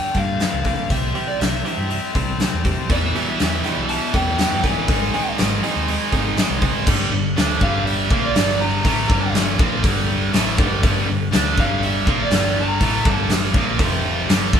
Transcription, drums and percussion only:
0.14 kick medium
0.14 open hi-hat soft
0.40 snare loud
0.40 open hi-hat medium
0.64 kick medium
0.64 open hi-hat medium
0.90 kick medium
0.90 open hi-hat medium
1.15 open hi-hat medium
1.41 snare loud
1.41 open hi-hat medium
1.66 open hi-hat medium
1.90 open hi-hat medium
2.15 kick medium
2.15 open hi-hat medium
2.40 snare loud
2.40 open hi-hat medium
2.65 kick medium
2.65 open hi-hat medium
2.90 kick loud
2.90 open hi-hat medium
3.15 open hi-hat medium
3.39 snare loud
3.39 open hi-hat medium
3.64 snare soft
3.64 open hi-hat soft
3.89 open hi-hat medium
4.14 kick medium
4.14 open hi-hat soft
4.38 snare loud
4.38 open hi-hat medium
4.64 kick medium
4.64 open hi-hat medium
4.88 kick loud
4.88 open hi-hat medium
5.14 open hi-hat medium
5.38 snare loud
5.38 open hi-hat medium
5.63 open hi-hat medium
5.88 open hi-hat medium
6.12 kick medium
6.12 open hi-hat medium
6.37 snare loud
6.37 open hi-hat medium
6.62 kick medium
6.62 open hi-hat medium
6.87 kick loud
6.87 crash loud
7.37 snare loud
7.37 open hi-hat medium
7.61 kick medium
7.87 open hi-hat medium
8.11 kick loud
8.35 snare loud
8.35 open hi-hat medium
8.85 kick loud
8.85 open hi-hat medium
9.10 kick loud
9.34 snare loud
9.34 open hi-hat medium
9.59 kick loud
9.84 kick loud
9.84 open hi-hat medium
10.33 snare loud
10.33 open hi-hat medium
10.58 kick loud
10.83 kick loud
10.83 open hi-hat medium
11.32 snare loud
11.32 open hi-hat medium
11.58 kick loud
11.58 snare soft
11.83 open hi-hat medium
12.07 kick loud
12.31 snare loud
12.31 open hi-hat medium
12.81 kick medium
12.81 open hi-hat medium
13.05 kick loud
13.29 snare loud
13.29 open hi-hat medium
13.54 kick loud
13.79 kick loud
13.79 open hi-hat medium
14.29 snare loud
14.29 open hi-hat medium
14.53 kick loud

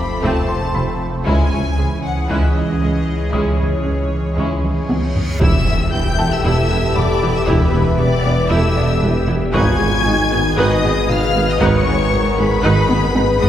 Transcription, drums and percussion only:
0.23 taiko medium
1.26 taiko medium
2.30 taiko medium
3.33 taiko medium
3.60 taiko low soft
4.37 taiko medium
4.64 taiko mid medium
4.89 taiko high medium
5.15 taiko low medium
5.41 taiko medium
6.96 taiko low-mid medium
7.48 taiko medium
9.02 taiko low-mid medium
9.54 taiko loud
11.09 taiko low-mid medium
11.60 taiko loud
12.89 taiko high medium
13.15 taiko high loud
13.42 taiko low loud

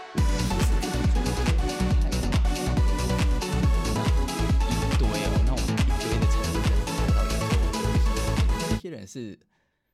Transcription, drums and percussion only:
0.18 kick loud
0.18 closed hi-hat medium
0.18 crash loud
0.18 shekere medium
0.29 closed hi-hat medium
0.38 open hi-hat loud
0.38 shekere medium
0.50 closed hi-hat medium
0.50 shekere soft
0.61 kick loud
0.61 clap loud
0.61 closed hi-hat medium
0.61 shekere medium
0.72 closed hi-hat medium
0.82 open hi-hat loud
0.82 shekere loud
0.94 closed hi-hat medium
0.94 shekere soft
1.04 kick loud
1.04 closed hi-hat medium
1.04 shekere medium
1.15 closed hi-hat medium
1.15 shekere soft
1.26 open hi-hat loud
1.26 shekere medium
1.37 closed hi-hat medium
1.37 shekere soft
1.47 kick loud
1.47 clap loud
1.47 closed hi-hat medium
1.47 shekere medium
1.58 closed hi-hat medium
1.69 open hi-hat loud
1.69 shekere medium
1.80 closed hi-hat medium
1.80 shekere soft
1.91 kick loud
1.91 closed hi-hat medium
1.91 shekere soft
2.01 closed hi-hat medium
2.12 open hi-hat loud
2.12 shekere medium
2.23 closed hi-hat medium
2.23 shekere soft
2.34 kick loud
2.34 clap loud
2.34 closed hi-hat medium
2.34 shekere medium
2.45 open hi-hat medium
2.55 open hi-hat loud
2.55 shekere medium
2.66 closed hi-hat medium
2.66 shekere soft
2.77 kick loud
2.77 closed hi-hat medium
2.77 shekere medium
2.88 closed hi-hat medium
2.88 shekere soft
2.99 open hi-hat loud
2.99 shekere medium
3.09 closed hi-hat medium
3.09 shekere soft
3.20 kick loud
3.20 clap loud
3.20 closed hi-hat medium
3.20 shekere soft
3.31 closed hi-hat medium
3.41 open hi-hat loud
3.41 shekere loud
3.51 closed hi-hat medium
3.51 shekere soft
3.63 kick loud
3.63 closed hi-hat medium
3.63 shekere medium
3.74 closed hi-hat medium
3.85 open hi-hat loud
3.85 shekere medium
3.96 closed hi-hat medium
3.96 shekere soft
4.06 kick loud
4.06 clap loud
4.06 closed hi-hat medium
4.06 shekere medium
4.17 closed hi-hat medium
4.28 open hi-hat loud
4.28 shekere medium
4.39 closed hi-hat medium
4.39 shekere soft
4.49 kick loud
4.49 closed hi-hat medium
4.49 shekere medium
4.60 closed hi-hat medium
4.60 shekere soft
4.71 open hi-hat loud
4.71 shekere medium
4.82 closed hi-hat medium
4.82 shekere soft
4.92 kick loud
4.92 clap loud
4.92 closed hi-hat medium
4.92 shekere medium
5.03 closed hi-hat medium
5.14 open hi-hat loud
5.14 shekere loud
5.24 closed hi-hat medium
5.24 shekere soft
5.35 kick loud
5.35 closed hi-hat medium
5.35 shekere medium
5.47 closed hi-hat medium
5.57 open hi-hat loud
5.57 shekere medium
5.68 closed hi-hat medium
5.68 shekere soft
5.79 kick loud
5.79 clap loud
5.79 closed hi-hat medium
5.79 shekere medium
5.90 open hi-hat medium
6.00 open hi-hat loud
6.00 shekere loud
6.11 closed hi-hat medium
6.11 shekere soft
6.22 kick loud
6.22 closed hi-hat medium
6.22 shekere medium
6.32 closed hi-hat medium
6.32 shekere soft
6.44 open hi-hat loud
6.44 shekere loud
6.54 closed hi-hat medium
6.54 shekere soft
6.65 kick loud
6.65 clap loud
6.65 closed hi-hat medium
6.65 shekere medium
6.76 closed hi-hat medium
6.87 open hi-hat loud
6.87 shekere medium
6.97 closed hi-hat medium
6.97 shekere soft
7.08 kick loud
7.08 closed hi-hat medium
7.08 ride medium
7.08 shekere medium
7.19 closed hi-hat medium
7.30 open hi-hat loud
7.30 ride medium
7.30 shekere medium
7.40 closed hi-hat medium
7.40 shekere soft
7.51 kick loud
7.51 clap loud
7.51 closed hi-hat medium
7.51 ride medium
7.51 shekere medium
7.63 closed hi-hat medium
7.73 open hi-hat loud
7.73 ride medium
7.73 shekere medium
7.84 closed hi-hat medium
7.84 shekere soft
7.95 kick loud
7.95 closed hi-hat medium
7.95 ride medium
7.95 shekere medium
8.05 closed hi-hat medium
8.05 shekere soft
8.16 open hi-hat loud
8.16 ride medium
8.16 shekere medium
8.27 closed hi-hat medium
8.27 shekere soft
8.37 kick loud
8.37 clap loud
8.37 closed hi-hat medium
8.37 ride medium
8.37 shekere soft
8.49 closed hi-hat medium
8.59 open hi-hat loud
8.59 ride medium
8.59 shekere medium
8.71 closed hi-hat medium
8.71 shekere soft

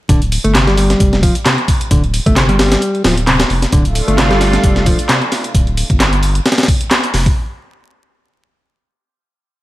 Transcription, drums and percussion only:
0.09 kick loud
0.09 closed hi-hat medium
0.22 closed hi-hat soft
0.32 closed hi-hat medium
0.32 open hi-hat medium
0.44 closed hi-hat medium
0.55 snare loud
0.55 clap loud
0.55 closed hi-hat medium
0.67 snare soft
0.67 closed hi-hat soft
0.77 closed hi-hat medium
0.77 open hi-hat medium
0.90 snare soft
0.90 closed hi-hat medium
1.00 kick loud
1.00 closed hi-hat medium
1.13 snare soft
1.13 closed hi-hat soft
1.23 kick medium
1.23 closed hi-hat medium
1.23 open hi-hat medium
1.35 closed hi-hat medium
1.35 closed hi-hat soft
1.46 snare loud
1.46 clap loud
1.46 closed hi-hat medium
1.58 closed hi-hat soft
1.68 kick loud
1.68 closed hi-hat medium
1.68 open hi-hat medium
1.81 closed hi-hat medium
1.91 kick loud
1.91 closed hi-hat medium
2.04 closed hi-hat soft
2.14 closed hi-hat medium
2.14 open hi-hat medium
2.26 kick medium
2.26 closed hi-hat medium
2.36 snare loud
2.36 clap loud
2.36 closed hi-hat medium
2.49 closed hi-hat soft
2.59 snare loud
2.59 closed hi-hat medium
2.59 open hi-hat medium
2.72 snare loud
2.72 closed hi-hat medium
2.82 closed hi-hat medium
2.95 closed hi-hat soft
3.04 snare loud
3.04 closed hi-hat medium
3.04 open hi-hat medium
3.18 closed hi-hat medium
3.27 snare medium
3.27 clap loud
3.27 closed hi-hat medium
3.40 snare loud
3.40 closed hi-hat medium
3.40 closed hi-hat soft
3.50 open hi-hat medium
3.62 snare medium
3.62 closed hi-hat medium
3.72 kick loud
3.72 closed hi-hat medium
3.85 closed hi-hat soft
3.95 closed hi-hat medium
3.95 open hi-hat medium
4.08 closed hi-hat medium
4.18 snare loud
4.18 clap loud
4.18 closed hi-hat medium
4.31 snare medium
4.31 closed hi-hat soft
4.41 snare medium
4.41 closed hi-hat medium
4.41 open hi-hat medium
4.53 snare soft
4.53 closed hi-hat medium
4.63 kick loud
4.63 closed hi-hat medium
4.76 snare soft
4.76 closed hi-hat soft
4.86 kick loud
4.86 closed hi-hat medium
4.86 open hi-hat medium
4.99 closed hi-hat soft
4.99 closed hi-hat medium
5.09 snare loud
5.09 clap loud
5.09 closed hi-hat medium
5.22 closed hi-hat soft
5.32 snare medium
5.32 closed hi-hat medium
5.32 open hi-hat medium
5.44 closed hi-hat medium
5.55 kick loud
5.55 closed hi-hat medium
5.67 closed hi-hat soft
5.77 closed hi-hat medium
5.77 open hi-hat medium
5.90 kick medium
5.90 closed hi-hat medium
6.00 snare loud
6.00 clap loud
6.00 closed hi-hat medium
6.13 closed hi-hat soft
6.23 closed hi-hat medium
6.23 open hi-hat medium
6.35 closed hi-hat medium
6.46 snare medium
6.46 closed hi-hat medium
6.52 snare loud
6.52 closed hi-hat medium
6.58 snare medium
6.58 closed hi-hat soft
6.58 closed hi-hat medium
6.63 snare medium
6.63 closed hi-hat medium
6.68 kick loud
6.68 closed hi-hat medium
6.68 open hi-hat medium
6.81 closed hi-hat medium
6.91 snare loud
6.91 clap loud
6.91 closed hi-hat medium
7.04 closed hi-hat soft
7.14 snare soft
7.14 open hi-hat medium
7.26 kick loud
7.26 closed hi-hat medium

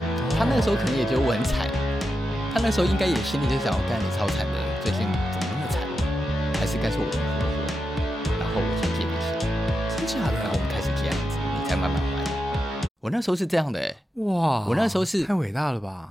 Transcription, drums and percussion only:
0.30 open hi-hat medium
0.59 kick medium
0.87 snare medium
0.87 open hi-hat medium
1.16 kick medium
1.44 kick loud
1.44 open hi-hat medium
1.74 snare soft
2.01 snare loud
2.01 open hi-hat medium
2.59 open hi-hat medium
2.87 kick medium
3.16 snare loud
3.16 open hi-hat soft
3.44 kick medium
3.72 kick loud
3.72 open hi-hat soft
4.00 snare soft
4.28 snare loud
4.28 open hi-hat soft
4.86 open hi-hat soft
5.14 kick medium
5.41 snare loud
5.41 open hi-hat soft
5.70 kick medium
5.98 kick loud
5.98 open hi-hat medium
6.54 snare loud
6.54 open hi-hat medium
7.12 open hi-hat medium
7.41 kick medium
7.69 snare medium
7.69 open hi-hat soft
7.97 kick medium
8.25 kick loud
8.25 open hi-hat soft
8.83 snare loud
8.83 open hi-hat soft
9.40 open hi-hat medium
9.68 kick medium
9.98 snare medium
9.98 open hi-hat medium
10.26 kick medium
10.54 kick loud
10.54 open hi-hat soft
11.12 snare loud
11.12 open hi-hat medium
11.69 open hi-hat medium
11.97 kick medium
12.26 snare medium
12.26 open hi-hat medium
12.54 kick medium
12.83 kick loud
12.83 open hi-hat soft

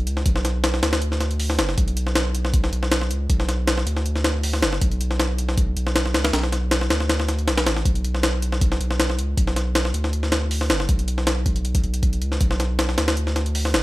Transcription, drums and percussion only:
0.07 closed hi-hat medium
0.17 snare soft
0.26 kick loud
0.26 closed hi-hat medium
0.36 snare soft
0.45 snare soft
0.45 closed hi-hat medium
0.64 snare loud
0.64 closed hi-hat medium
0.74 snare medium
0.83 snare loud
0.83 closed hi-hat medium
0.93 snare loud
0.93 closed hi-hat medium
1.02 closed hi-hat medium
1.12 snare soft
1.21 snare medium
1.21 closed hi-hat medium
1.31 closed hi-hat soft
1.40 open hi-hat medium
1.50 snare medium
1.59 snare loud
1.59 closed hi-hat medium
1.69 snare soft
1.78 kick loud
1.78 closed hi-hat medium
1.88 closed hi-hat soft
1.97 closed hi-hat medium
2.07 snare soft
2.15 snare loud
2.15 closed hi-hat medium
2.35 closed hi-hat medium
2.45 snare medium
2.54 kick loud
2.54 closed hi-hat medium
2.64 snare medium
2.73 closed hi-hat medium
2.83 snare medium
2.92 snare loud
2.92 closed hi-hat medium
3.02 snare soft
3.11 closed hi-hat medium
3.30 kick loud
3.30 closed hi-hat medium
3.40 snare soft
3.49 snare medium
3.49 closed hi-hat medium
3.67 snare loud
3.67 closed hi-hat medium
3.78 snare medium
3.87 closed hi-hat medium
3.97 snare soft
4.06 closed hi-hat medium
4.16 snare soft
4.24 snare loud
4.24 closed hi-hat medium
4.43 open hi-hat medium
4.53 snare medium
4.62 snare loud
4.62 closed hi-hat medium
4.73 snare medium
4.82 kick loud
4.82 closed hi-hat medium
4.92 closed hi-hat soft
5.01 closed hi-hat medium
5.11 snare soft
5.20 snare loud
5.20 closed hi-hat medium
5.38 closed hi-hat medium
5.49 snare medium
5.58 kick loud
5.58 closed hi-hat medium
5.77 closed hi-hat medium
5.87 snare medium
5.96 snare loud
5.96 closed hi-hat medium
6.06 snare soft
6.14 snare loud
6.14 closed hi-hat medium
6.24 snare loud
6.24 closed hi-hat medium
6.33 snare loud
6.33 closed hi-hat medium
6.43 snare soft
6.52 snare soft
6.52 closed hi-hat medium
6.71 snare loud
6.71 closed hi-hat medium
6.81 snare medium
6.90 snare loud
6.90 closed hi-hat medium
7.00 snare soft
7.09 snare loud
7.09 closed hi-hat medium
7.20 snare medium
7.29 snare medium
7.29 closed hi-hat medium
7.39 closed hi-hat soft
7.48 snare loud
7.48 closed hi-hat medium
7.58 snare loud
7.58 closed hi-hat medium
7.67 snare loud
7.67 closed hi-hat medium
7.76 snare medium
7.85 kick loud
7.85 closed hi-hat medium
7.95 closed hi-hat soft
8.04 closed hi-hat medium
8.15 snare soft
8.23 snare loud
8.23 closed hi-hat medium
8.42 closed hi-hat medium
8.52 snare medium
8.61 kick loud
8.61 closed hi-hat medium
8.72 snare medium
8.81 closed hi-hat medium
8.91 snare soft
9.00 snare loud
9.00 closed hi-hat medium
9.10 snare soft
9.19 closed hi-hat medium
9.37 kick loud
9.37 closed hi-hat medium
9.47 snare soft
9.56 snare medium
9.56 closed hi-hat medium
9.75 snare loud
9.75 closed hi-hat medium
9.85 snare medium
9.94 closed hi-hat medium
10.04 snare soft
10.13 closed hi-hat medium
10.23 snare soft
10.32 snare loud
10.32 closed hi-hat medium
10.51 open hi-hat medium
10.61 snare medium
10.70 snare loud
10.70 closed hi-hat medium
10.80 snare medium
10.89 kick loud
10.89 closed hi-hat medium
10.99 closed hi-hat soft
11.08 closed hi-hat medium
11.18 snare soft
11.27 snare loud
11.27 closed hi-hat medium
11.46 kick loud
11.46 closed hi-hat medium
11.56 closed hi-hat soft
11.65 closed hi-hat medium
11.75 kick loud
11.75 closed hi-hat medium
11.84 closed hi-hat soft
11.94 closed hi-hat medium
12.03 kick loud
12.03 closed hi-hat medium
12.13 closed hi-hat soft
12.22 closed hi-hat medium
12.32 snare soft
12.41 kick loud
12.41 closed hi-hat medium
12.51 snare soft
12.60 snare soft
12.60 closed hi-hat medium
12.79 snare loud
12.79 closed hi-hat medium
12.89 snare medium
12.98 snare loud
12.98 closed hi-hat medium
13.08 snare loud
13.08 closed hi-hat medium
13.17 closed hi-hat medium
13.27 snare soft
13.36 snare medium
13.36 closed hi-hat medium
13.46 closed hi-hat soft
13.55 open hi-hat medium
13.65 snare medium
13.74 snare loud
13.74 closed hi-hat medium

